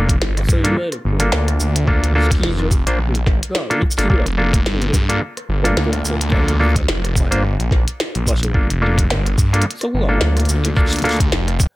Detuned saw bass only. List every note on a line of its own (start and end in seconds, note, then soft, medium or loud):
0.00 0.19 F1 loud
0.21 0.47 G1 loud
0.49 0.75 G2 medium
1.05 1.30 G1 loud
1.32 1.58 D2 loud
1.60 2.41 D2 medium
2.43 2.84 F1 loud
2.87 3.40 A#1 loud
3.98 4.08 G1 medium
4.10 4.23 G1 medium
4.26 4.64 F1 loud
4.66 4.91 G1 loud
4.93 5.19 G2 loud
5.49 5.75 G1 loud
5.77 6.03 D2 loud
6.04 6.86 D2 loud
6.88 7.29 F1 loud
7.31 7.57 G1 loud
7.59 7.84 A#1 loud
8.15 8.40 A#1 loud
8.42 8.53 A#1 medium
8.54 8.68 G1 medium
8.71 9.08 F1 loud
9.10 9.36 G1 loud
9.38 9.64 G2 loud
9.94 10.19 G1 loud
10.21 10.47 D2 loud
10.49 11.30 D2 medium
11.32 11.67 F1 loud